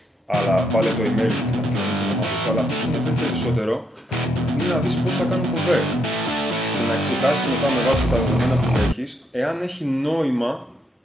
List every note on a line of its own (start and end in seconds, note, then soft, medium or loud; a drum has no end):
0.34 0.45 E2 medium
0.34 0.45 B2 loud
0.46 0.56 E2 medium
0.46 0.57 B2 medium
0.58 0.69 E2 medium
0.58 0.69 B2 medium
0.70 0.82 E2 medium
0.70 0.82 B2 medium
0.82 0.92 G2 medium
0.82 0.93 D3 medium
0.93 1.04 E2 medium
0.93 1.05 B2 medium
1.05 1.17 E2 medium
1.05 1.17 B2 medium
1.18 1.29 E2 medium
1.18 1.30 B2 medium
1.30 1.41 F#2 medium
1.30 1.41 C#3 medium
1.41 1.52 E2 medium
1.41 1.52 B2 medium
1.53 1.64 E2 medium
1.53 1.65 B2 medium
1.66 1.76 E2 medium
1.66 1.76 B2 medium
1.77 2.12 G2 medium
1.77 2.12 D3 medium
1.77 2.12 G3 medium
2.12 2.24 E2 medium
2.12 2.22 B2 medium
2.22 2.46 A2 medium
2.22 2.47 E3 medium
2.22 2.47 A3 medium
2.47 2.57 E2 medium
2.47 2.58 B2 medium
2.58 2.71 E2 medium
2.58 2.69 B2 medium
2.69 2.81 D3 medium
2.69 2.82 A3 medium
2.82 2.91 E2 medium
2.82 2.92 B2 medium
2.92 3.04 E2 medium
2.92 3.05 B2 medium
3.05 3.15 E2 medium
3.05 3.16 B2 medium
3.16 3.27 E2 medium
3.16 3.28 B2 medium
3.29 3.41 E2 medium
3.29 3.41 B2 medium
3.42 3.54 E2 medium
3.42 3.54 B2 medium
4.12 4.23 E2 medium
4.12 4.24 B2 loud
4.24 4.35 E2 medium
4.24 4.35 B2 medium
4.36 4.46 E2 medium
4.36 4.48 B2 medium
4.48 4.59 E2 medium
4.48 4.59 B2 medium
4.59 4.71 G2 medium
4.59 4.72 D3 loud
4.72 4.82 E2 medium
4.72 4.82 B2 medium
4.83 4.93 E2 medium
4.83 4.93 B2 medium
4.94 5.06 E2 medium
4.94 5.07 B2 medium
5.06 5.19 F#2 medium
5.06 5.19 C#3 loud
5.19 5.31 E2 medium
5.19 5.31 B2 medium
5.32 5.43 E2 medium
5.32 5.43 B2 medium
5.44 5.56 E2 medium
5.44 5.56 B2 medium
5.56 5.91 G2 medium
5.56 5.91 D3 medium
5.56 5.91 G3 medium
5.92 6.03 E2 medium
5.92 6.03 B2 medium
6.04 6.26 A2 medium
6.04 6.26 E3 loud
6.04 6.26 A3 medium
6.28 6.50 D3 medium
6.28 6.50 A3 medium
6.28 6.51 D4 medium
6.51 6.74 A2 loud
6.51 6.74 E3 medium
6.51 6.74 A3 medium
6.74 7.09 G2 medium
6.74 7.09 D3 medium
6.74 7.08 G3 medium
7.09 7.21 C3 medium
7.09 7.21 G3 medium
7.21 7.44 B2 medium
7.21 7.45 F#3 medium
7.21 7.45 B3 medium
7.45 7.68 E2 medium
7.45 7.69 B2 loud
7.45 7.69 E3 loud
7.69 7.91 D3 medium
7.69 7.92 A3 medium
7.69 7.92 D4 medium
7.91 8.04 E1 medium
7.91 8.02 E2 medium
7.91 8.02 B2 loud
7.91 kick loud
7.91 crash loud
7.91 crash medium
8.04 8.15 E1 medium
8.04 8.16 E2 medium
8.04 8.15 B2 medium
8.15 8.26 E1 medium
8.15 8.27 E2 medium
8.15 8.28 B2 medium
8.15 crash medium
8.28 8.39 E1 medium
8.28 8.39 E2 medium
8.28 8.40 B2 medium
8.39 8.61 E1 medium
8.39 8.59 E2 medium
8.39 8.59 B2 medium
8.39 snare loud
8.39 crash medium
8.63 8.74 E1 medium
8.63 8.75 E2 medium
8.63 8.75 B2 medium
8.63 crash medium
8.76 8.86 F#1 medium
8.76 8.86 F#2 medium
8.76 8.86 C#3 medium
8.76 kick loud
8.87 8.92 E1 medium
8.87 8.92 E2 medium
8.87 8.92 B2 medium
8.87 crash medium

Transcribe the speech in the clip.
αλλά βάλε το email σου και θα επικοινωνήσω εγώ μαζί σου. Αλλά αυτό που σε ενδιαφέρει περισσότερο είναι να δεις πώς θα κάνουν convert και να εξετάσεις μετά με βάση τα δεδομένα που έχεις εάν έχει νόημα